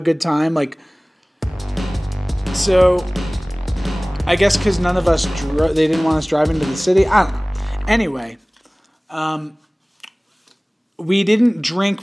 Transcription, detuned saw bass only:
1.42 2.28 G1 loud
2.29 2.80 G1 medium
2.81 3.32 G1 loud
3.33 3.67 F1 loud
3.68 4.19 G1 loud
4.20 5.05 G1 loud
5.07 5.57 G1 loud
6.97 7.97 G1 loud

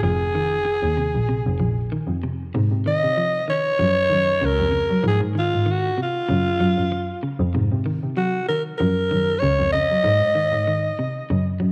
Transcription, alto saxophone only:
0.03 1.87 G#4 medium
2.87 3.45 D#5 loud
3.50 4.47 C#5 loud
4.45 5.06 A#4 loud
5.08 5.21 G#4 medium
5.39 5.72 F4 medium
5.71 6.00 F#4 medium
6.02 7.21 F4 medium
8.17 8.46 F#4 medium
8.48 8.63 A#4 medium
8.78 9.41 A#4 medium
9.39 9.72 C#5 loud
9.72 11.57 D#5 loud

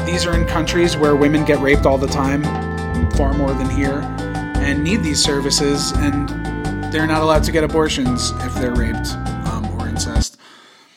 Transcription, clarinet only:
0.00 0.68 C5 loud
0.68 1.39 C5 medium
1.38 1.73 D5 medium
1.74 1.90 E5 medium
2.09 3.45 A4 medium
3.48 4.15 C4 medium
4.18 5.20 D4 medium
5.24 5.59 E4 medium
5.58 6.30 C4 medium
6.28 7.00 D4 medium
6.98 7.34 E4 medium
7.35 7.51 D4 medium
7.69 7.85 C4 medium
8.06 8.57 B3 medium
8.56 9.11 D4 loud
9.10 9.53 C4 medium
9.79 10.22 D4 medium

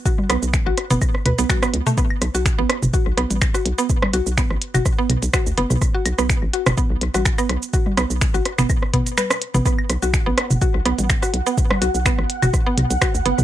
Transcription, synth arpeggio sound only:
0.06 0.13 F#4 medium
0.30 0.35 B3 loud
0.67 0.73 F#4 medium
0.90 0.95 B3 loud
1.26 1.31 B4 medium
1.38 1.45 B3 loud
1.50 1.57 F#4 loud
1.62 1.67 B3 loud
1.87 1.91 A3 loud
1.98 2.03 B3 loud
2.35 2.41 F#4 medium
2.59 2.63 B3 loud
2.94 3.01 F#4 medium
3.17 3.23 B3 loud
3.54 3.61 F#4 medium
3.78 3.83 B3 loud
4.14 4.21 F#4 medium
4.38 4.43 B3 loud
4.75 4.81 F#4 medium
4.98 5.03 B3 loud
5.34 5.41 F#4 medium
5.58 5.63 B3 loud
5.95 6.01 F#4 medium
6.19 6.23 B3 loud
6.53 6.61 F#4 medium
6.78 6.83 B3 loud
7.14 7.21 F#4 medium
7.38 7.43 B3 loud
7.74 7.81 F#4 medium
7.97 8.03 B3 loud
8.34 8.41 F#4 medium
8.58 8.63 B3 loud
8.94 8.99 B3 medium
9.18 9.23 B4 loud
9.54 9.57 B3 medium
9.66 9.71 B3 loud
10.02 10.09 F#4 medium
10.26 10.31 B3 loud
10.62 10.69 F#4 medium
10.86 10.91 B3 loud
11.22 11.29 F#4 medium
11.47 11.51 B3 loud
11.82 11.89 F#4 medium
12.06 12.11 B3 loud
12.42 12.49 F#4 medium
12.66 12.71 B3 loud
13.02 13.09 F#4 medium
13.26 13.31 B3 loud

